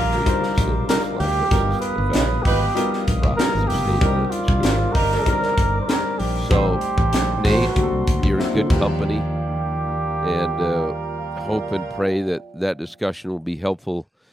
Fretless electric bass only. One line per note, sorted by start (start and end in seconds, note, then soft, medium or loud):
0.00 0.16 A#1 medium
0.57 0.79 A#1 loud
1.20 1.41 D2 medium
1.51 1.72 G1 loud
1.98 2.09 G1 loud
2.15 2.36 A#1 medium
2.45 2.66 G#1 medium
3.08 3.29 A#1 medium
3.55 3.65 G#1 loud
3.70 3.81 F1 loud
3.85 3.96 G1 medium
4.01 4.23 C2 medium
4.48 4.59 C2 medium
4.63 4.84 G#1 medium
4.95 5.16 G1 medium
5.57 5.79 G1 medium
6.20 6.41 A#1 medium
6.51 6.72 A1 medium
6.98 7.14 A1 loud
7.14 7.35 A#1 medium
7.45 7.66 A1 medium
7.76 7.87 D2 loud
7.91 8.02 C2 medium
8.07 8.18 D2 medium
8.23 8.34 D2 medium
8.55 8.65 D3 medium
8.70 11.96 D#2 loud